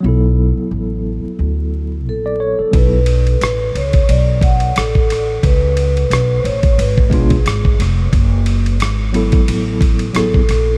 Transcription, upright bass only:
X:1
M:4/4
L:1/16
Q:"Swing 16ths" 1/4=89
K:Bm
V:1 name="Upright bass" clef=bass
B,,,3 z A,,,3 z D,,4 ^A,,,3 z | B,,,4 A,,,2 C,,2 B,,,4 A,,,4 | C,,4 B,,,2 A,,,2 ^G,,,2 B,,,2 G,,,2 ^E,,,2 | F,,,4 ^G,,,4 A,,,4 A,,,2 ^A,,,2 |]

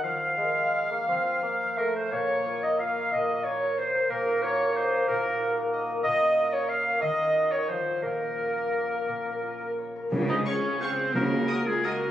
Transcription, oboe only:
X:1
M:3/4
L:1/8
Q:1/4=178
K:Bbm
V:1 name="Oboe"
f6- | f4 B c | d3 e f2 | e2 d2 c2 |
B2 d2 c2 | B3 z3 | e3 d f2 | e3 d c2 |
B6- | B4 z2 | [K:Db] z e d2 c2 | B3 A B2 |]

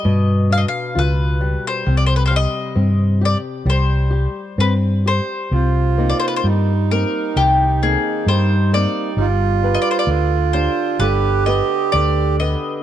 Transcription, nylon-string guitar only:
X:1
M:2/4
L:1/8
Q:1/4=66
K:Cm
V:1 name="Nylon-string guitar"
=B,, D F G, | C, G, C G | G, G C G | C, [B,CE] G, [B,CE] |
E, [B,CE] G, [B,CE] | G, [DG=B] D, [DGd] | D, [=B,G=B] D, [B,GB] |]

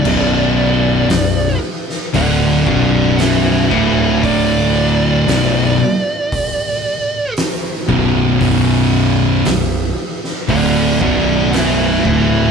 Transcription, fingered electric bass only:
X:1
M:4/4
L:1/8
Q:1/4=58
K:Bm
V:1 name="Fingered electric bass" clef=bass
B,,,,2 B,,,, z D,,, B,,,,2 D,,,- | D,,,2 B,,,, z4 B,,,, | B,,,,2 B,,,, z D,,, B,,,,2 D,,, |]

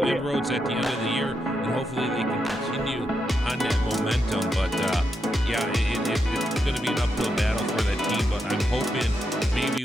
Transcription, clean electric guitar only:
X:1
M:4/4
L:1/16
Q:1/4=147
K:A
V:1 name="Clean electric guitar"
z16 | z16 | [B,B]2 z [B,B]2 z6 z [B,B] z [B,B]2 | z4 [B,B]2 z6 z [B,B]2 z |
[B,B]2 z [B,B]2 z6 z [B,B] z [B,B]2 | z4 [B,B]2 z6 z [A,A]2 z |]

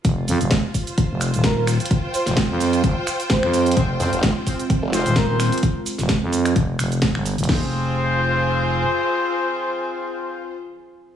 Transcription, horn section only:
X:1
M:4/4
L:1/8
Q:"Swing 16ths" 1/4=129
K:Fm
V:1 name="Horn section"
z8 | z8 | [CFAc] [CFAc] z [CFAc] z [CFAc]3 | z8 |
[CFAc]8- | [CFAc]8 |]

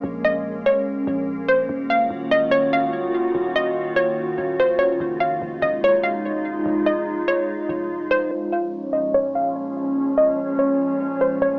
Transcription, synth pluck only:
X:1
M:4/4
L:1/8
Q:1/4=145
K:Bbm
V:1 name="Synth pluck"
z e2 d4 c | z f2 e d f3 | z e2 d3 c d | z f2 e d f3 |
z e2 d4 c | z f2 e d f3 | z e2 d3 c d |]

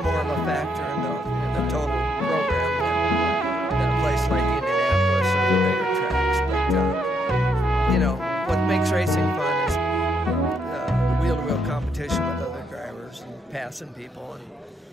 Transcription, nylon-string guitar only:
X:1
M:4/4
L:1/8
Q:1/4=100
K:E
V:1 name="Nylon-string guitar"
z [E,G,B,EG] z [E,G,B,EG] z [E,G,B,EG] z [E,G,B,EG] | z2 [E,G,B,EG] z3 [E,G,B,EG] z | z2 [F,CF^A] z3 [F,CFA] z | z2 [B,,D,F,B,DA] z3 [B,,D,F,B,DA] z |
z2 [E,G,B,EG] z3 [E,G,B,EG] z | [E,G,B,EG] z6 z |]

